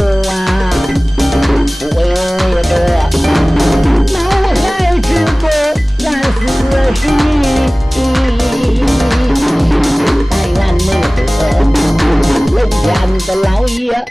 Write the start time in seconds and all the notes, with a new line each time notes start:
Already playing: G6
0.00 ride
0.12 closed hi-hat
0.23 open hi-hat, ride, tambourine
0.36 closed hi-hat, tambourine
0.47 kick, snare, clap, closed hi-hat, ride, tambourine
0.60 cross-stick, snare, closed hi-hat
0.71 C2 C3 D#4 A#4 D5 F5, open hi-hat, ride, tambourine
0.84 cross-stick, closed hi-hat, tambourine
0.95 kick, closed hi-hat, ride, tambourine
1.08 snare, closed hi-hat
1.19 C2 C3 D#4 A#4 D5 G5, open hi-hat, ride, tambourine
1.32 C2 C3 D#4 A#4 D5 F5, snare, closed hi-hat, tambourine
1.43 C2, kick, snare, clap, closed hi-hat, ride, tambourine
1.56 closed hi-hat
1.67 open hi-hat, ride, tambourine
1.80 closed hi-hat, tambourine
1.91 kick, closed hi-hat, ride, tambourine
2.04 snare, closed hi-hat
2.16 open hi-hat, ride, tambourine
2.28 closed hi-hat, tambourine
2.39 kick, snare, clap, closed hi-hat, ride, tambourine
2.52 cross-stick, closed hi-hat
2.63 D#2 D#3 D#4 G4 D5 F5, open hi-hat, ride, tambourine
2.76 kick, cross-stick, closed hi-hat, tambourine
2.87 D#2 D#3 D#4 G4 D5 F5, kick, closed hi-hat, ride, tambourine
3.00 snare, closed hi-hat
3.11 open hi-hat, ride, tambourine
3.24 D#2 D#3 D#4 G4 D5 G5, closed hi-hat, tambourine
3.35 D#2 D#4 F5, kick, snare, clap, closed hi-hat, ride, tambourine
3.48 snare, closed hi-hat
3.59 G#1 G#3 D#4 G#4 C5 F5, open hi-hat, ride, tambourine
3.72 G#1 G#3 D#4 G#4 C5 F5, closed hi-hat, tambourine
3.84 kick, closed hi-hat, ride, tambourine
3.96 closed hi-hat
4.07 open hi-hat, ride, tambourine
4.20 closed hi-hat, tambourine
4.31 kick, snare, clap, closed hi-hat, ride, tambourine
4.44 cross-stick, snare, closed hi-hat
4.55 G#1 G#3 D#4 G#4 C5 F5, open hi-hat, ride, tambourine
4.68 cross-stick, closed hi-hat, tambourine
4.79 kick, closed hi-hat, ride, tambourine
4.92 snare, closed hi-hat
5.03 G#1 G#3 D#4 G#4 C5 G#5, snare, open hi-hat, ride, tambourine
5.16 G#2 G#3 D#4 G#4 C5 F5, snare, closed hi-hat, tambourine
5.27 G#1 D#4 G#4 C5 F5, kick, clap, closed hi-hat, ride, tambourine
5.40 snare, closed hi-hat, ride
5.51 snare, open hi-hat, tambourine
5.64 closed hi-hat, ride, tambourine
5.75 kick, closed hi-hat, ride, tambourine, noise sweep
5.88 snare, closed hi-hat
5.99 open hi-hat, ride, tambourine, high conga
6.12 closed hi-hat, tambourine
6.23 kick, snare, clap, closed hi-hat, ride, tambourine
6.36 cross-stick, closed hi-hat
6.47 F1 F3 D#4 G4 G#4 F5, open hi-hat, ride, tambourine
6.60 kick, cross-stick, tambourine, high conga
6.71 F1 F3 D#4 G4 G#4 F5, kick, closed hi-hat, ride, tambourine
6.84 snare, closed hi-hat
6.95 open hi-hat, ride, tambourine
7.08 F1 F3 D#4 G4 G#4 G5, closed hi-hat, tambourine
7.19 F2 F3 G4 F5, kick, snare, clap, closed hi-hat, ride
7.32 snare, closed hi-hat
7.43 F1 C3 D#4 G4 G#4 F5, open hi-hat, ride, tambourine
7.56 C2 C3 D#4 A#4 D5 F5, closed hi-hat, tambourine
7.67 C6, kick, closed hi-hat, ride, tambourine
7.80 closed hi-hat
7.91 open hi-hat, ride, tambourine
8.04 closed hi-hat, tambourine
8.15 kick, snare, clap, closed hi-hat, ride
8.28 cross-stick, snare, closed hi-hat
8.39 C2 C3 D#4 A#4 D5 F5, open hi-hat, ride, tambourine
8.52 cross-stick, closed hi-hat, tambourine
8.63 kick, closed hi-hat, ride, tambourine
8.76 snare, closed hi-hat
8.87 C2 C3 D#4 A#4 D5 G5, open hi-hat, ride, tambourine
8.99 C2 C3 D#4 A#4 D5 F5, snare, closed hi-hat, tambourine
9.11 C2 D#3 D#4, kick, snare, clap, closed hi-hat, ride, tambourine
9.24 closed hi-hat
9.35 open hi-hat, ride, tambourine
9.48 closed hi-hat, tambourine
9.59 kick, closed hi-hat, ride, tambourine
9.72 snare, closed hi-hat
9.84 open hi-hat, ride, tambourine
9.96 closed hi-hat, tambourine
10.07 kick, snare, clap, closed hi-hat, ride, tambourine
10.20 cross-stick, closed hi-hat
10.31 D#2 D#3 D#4 G4 D5 F5, open hi-hat, ride, tambourine
10.44 kick, cross-stick, closed hi-hat, tambourine
10.55 D#2 D#3 D#4 G4 D5 F5, kick, closed hi-hat, ride, tambourine
10.68 snare, closed hi-hat
10.79 open hi-hat, ride, tambourine
10.92 D#2 D#3 D#4 G4 D5 G5, closed hi-hat, tambourine
11.03 D#2 G#3 D#4 G4 D5 F5, kick, snare, clap, closed hi-hat, ride, tambourine
11.16 snare, closed hi-hat
11.27 G#1 G#3 D#4 G#4 C5 F5, open hi-hat, ride, tambourine
11.40 G#1 G#3 D#4 G#4 C5 F5, closed hi-hat, tambourine
11.51 kick, closed hi-hat, ride, tambourine
11.64 closed hi-hat
11.75 open hi-hat, ride, tambourine
11.87 closed hi-hat, tambourine
11.99 kick, snare, clap, closed hi-hat, ride, tambourine
12.12 cross-stick, snare, closed hi-hat
12.23 G#1 G#3 D#4 G#4 C5 F5, open hi-hat, ride, tambourine
12.35 cross-stick, closed hi-hat, tambourine
12.47 kick, closed hi-hat, ride, tambourine
12.60 snare, closed hi-hat
12.71 G#1 G#3 D#4 G#4 C5 G#5, open hi-hat, ride, tambourine
12.84 G#2 G#3 D#4 G#4 C5 F5, snare, closed hi-hat, tambourine
12.95 G#1 D#4 G#4, kick, snare, clap, closed hi-hat, ride, tambourine
13.08 closed hi-hat
13.20 open hi-hat, ride, tambourine
13.32 closed hi-hat, tambourine
13.43 kick, closed hi-hat, ride, tambourine
13.56 snare, closed hi-hat
13.67 open hi-hat, ride, tambourine